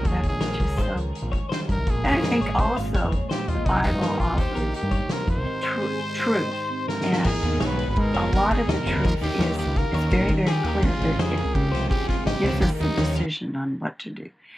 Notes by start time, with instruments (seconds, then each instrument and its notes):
0.04 picked electric bass D#2, clean electric guitar D#3 C#5, kick, closed hi-hat
0.08 trumpet G#4
0.23 clean electric guitar G#3, kick, closed hi-hat
0.28 trumpet G#4
0.33 picked electric bass A#1
0.41 clean electric guitar C#4 A#4, snare, closed hi-hat
0.60 picked electric bass C#2, clean electric guitar C#4, kick, closed hi-hat
0.76 picked electric bass G#2, clean electric guitar F4 C5, kick, closed hi-hat
0.82 trumpet C5
0.86 clean electric guitar G#4
0.95 picked electric bass C#2, clean electric guitar G#4 A#4, closed hi-hat
1.13 clean electric guitar G#4, closed hi-hat
1.22 picked electric bass A#1
1.32 clean electric guitar C#4 C#5, kick, closed hi-hat
1.49 clean electric guitar D#3 C5, trumpet C5, snare, closed hi-hat
1.66 picked electric bass G2, clean electric guitar G#3 A#4, kick, closed hi-hat
1.71 trumpet A#4
1.78 picked electric bass C2
1.85 picked electric bass A#1, clean electric guitar A#2, kick, closed hi-hat
1.90 trumpet G#4
2.03 clean electric guitar F3 C#5, trumpet G#4, kick, closed hi-hat
2.13 picked electric bass F2
2.22 clean electric guitar G#3 A#4, snare, closed hi-hat
2.40 picked electric bass G#1, clean electric guitar C#5, closed hi-hat
2.59 picked electric bass C#2, clean electric guitar G#4, trumpet C5, kick, closed hi-hat
2.77 picked electric bass G#1, clean electric guitar F5, closed hi-hat
2.94 clean electric guitar G#4 C#5, kick, snare, closed hi-hat
3.04 picked electric bass F2
3.11 clean electric guitar G#3, kick, closed hi-hat
3.29 clean electric guitar A#2 C5, trumpet G4, snare, closed hi-hat
3.47 picked electric bass D#2, clean electric guitar F3 D#5, trumpet F4, closed hi-hat
3.57 picked electric bass A#1
3.65 picked electric bass C2, clean electric guitar C3 D#5, trumpet D#4, kick, closed hi-hat
3.82 clean electric guitar D#3, trumpet D#4, kick, closed hi-hat
3.94 picked electric bass G2
4.02 clean electric guitar A#3 A#4, snare, closed hi-hat
4.18 picked electric bass A#1, clean electric guitar C4, trumpet F4, kick, closed hi-hat
4.27 clean electric guitar D#4
4.37 picked electric bass D#2, clean electric guitar D#4 C5, trumpet G4, kick, closed hi-hat
4.53 picked electric bass A#1, clean electric guitar D#4 A#4, closed hi-hat
4.73 clean electric guitar D#4, trumpet G4, closed hi-hat
4.83 picked electric bass G2
4.90 clean electric guitar G#3 C#5, kick, closed hi-hat
4.98 clean electric guitar A#3
5.07 clean electric guitar C3 C5, snare, closed hi-hat
5.13 trumpet A#4
5.24 picked electric bass F2, clean electric guitar A#2 A#4, kick, closed hi-hat
5.30 trumpet C5
5.37 picked electric bass C2
5.42 clean electric guitar G#2 D#3 C4 D#4 G4
5.62 clean electric guitar D#3 C5
5.80 clean electric guitar C4 G#4
6.00 clean electric guitar C5
6.10 clean electric guitar D#4
6.16 clean electric guitar G4
6.35 clean electric guitar D#4 D#5
6.52 clean electric guitar G4 C5
6.70 clean electric guitar C4
6.87 clean electric guitar G#2 A#4, trumpet A#4, snare
7.01 snare
7.06 clean electric guitar D#3 D#5
7.13 snare
7.23 picked electric bass G#1, clean electric guitar G#2 D#3 B3 D#4 A#4, trumpet G#4, kick, crash
7.43 picked electric bass D#2, overdriven electric guitar G#3 B3 D#4 G#4, clean electric guitar B3, ride
7.60 picked electric bass B1, overdriven electric guitar G#3 B3 D#4 G#4, clean electric guitar D#4 C#5, snare, ride
7.65 trumpet B4
7.77 clean electric guitar G#4 B4, ride
7.88 picked electric bass G#1, trumpet B4
7.96 picked electric bass G#2, clean electric guitar D#4, trumpet A#4, kick, ride
8.14 picked electric bass F1, overdriven electric guitar G#3 B3 D#4 G#4, clean electric guitar B3 C#5, ride
8.32 clean electric guitar D#3 A#4, overdriven electric guitar G#3 B3 D#4 G#4, trumpet A#4, kick, snare, ride
8.51 clean electric guitar B3, trumpet G#4, kick, ride
8.68 picked electric bass D#2, clean electric guitar B2 D#5, trumpet A#4, snare, ride
8.86 picked electric bass F1, clean electric guitar C#3 B4, overdriven electric guitar G#3 B3 D#4 G#4, ride
8.96 picked electric bass D2
9.03 picked electric bass D#2, clean electric guitar D#3 A#4, trumpet A#4, kick, ride
9.21 picked electric bass D#2, overdriven electric guitar D#3 A#3 C#4 G4, clean electric guitar D#4, trumpet G4, ride
9.39 picked electric bass D#2, overdriven electric guitar D#3 A#3 C#4 G4, clean electric guitar D#4 C#5, snare, ride
9.58 clean electric guitar D#4 F5, trumpet G4, ride
9.66 picked electric bass C#2
9.76 picked electric bass C#2, clean electric guitar G4, trumpet A#4, kick, snare, ride
9.93 picked electric bass D#2, overdriven electric guitar D#3 A#3 C#4 G4, clean electric guitar G4 C#5, ride
10.10 overdriven electric guitar D#3 A#3 C#4 G4, clean electric guitar D#4 A#4, kick, snare, ride
10.20 picked electric bass A#1
10.28 picked electric bass D#3, clean electric guitar G4, kick, ride
10.46 clean electric guitar F3 G#4, trumpet G4, snare, ride
10.64 picked electric bass D#2, clean electric guitar D#3 A#4, overdriven electric guitar D#3 A#3 C#4 G4, ride
10.82 picked electric bass C#2, clean electric guitar C#3 G#3 C4 G#4, trumpet F4, kick, crash
11.00 picked electric bass G#1, overdriven electric guitar F3 G#3 C#4 F4, clean electric guitar C4, ride
11.18 picked electric bass F2, overdriven electric guitar F3 G#3 C#4 F4, clean electric guitar F4 C5, trumpet G#4, snare, ride
11.37 clean electric guitar F4 A#4, ride
11.44 picked electric bass C#2
11.54 picked electric bass C#3, clean electric guitar F4, trumpet G4, kick, ride
11.71 picked electric bass C2, clean electric guitar C4 C5, overdriven electric guitar C#4 F4, snare, ride
11.76 overdriven electric guitar F3 G#3
11.89 overdriven electric guitar F3 G#3 C#4 F4, clean electric guitar G#3 G#4, trumpet G4, kick, ride
12.08 clean electric guitar C4, trumpet F4, kick, snare, ride
12.24 picked electric bass G#1, clean electric guitar C#3 D#5, trumpet G4, snare, ride
12.43 picked electric bass C2, overdriven electric guitar F3 G#3 C#4 F4, clean electric guitar C4 C5, snare, ride
12.53 picked electric bass C#2
12.61 picked electric bass D#2, clean electric guitar D#3 A#4, trumpet G4, kick, ride
12.79 picked electric bass D#2, overdriven electric guitar D#3 A#3 C#4 G4, trumpet D#4, clean electric guitar G4, ride
12.97 picked electric bass D#2, overdriven electric guitar D#3 A#3 C#4 G4, clean electric guitar C5 C#5, snare, ride
13.15 clean electric guitar C5 F5, ride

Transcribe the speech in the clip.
So that it's just so. And I think also the Bible offers tr- truth, and a lot of the truth is is very very clear that it gives us a decision on what to do.